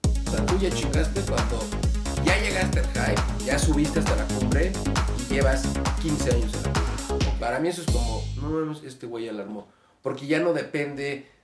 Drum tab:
CC |----------------|----------------|----------------|----------------|
RD |x---x---x---x---|x---x---x---x---|x---x---x---x---|x---x---x---x---|
HH |xxoxxxoxxxoxxxox|xxoxxxoxxxoxxxox|xxoxxxoxxxoxxxox|xxoxxxoxxxoxxxox|
CP |----x-------x---|----x-------x---|----x-------x---|----x-------x---|
SD |----------------|----------------|----------------|----------------|
BD |o---o---o---o---|o---o---o---o---|o---o---o---o---|o---o---o---o---|

CC |------x---------|----------------|
RD |----------------|----------------|
HH |----------------|----------------|
CP |----------------|----------------|
SD |o---------------|----------------|
BD |o-----o---------|----------------|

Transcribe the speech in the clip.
O sea, tú ya chingaste cuando ya llegaste al hype, ya subiste hasta la cumbre y llevas 15 años en la cumbre. Para mí eso es como, no mames, este güey ya la armó. Porque ya no depende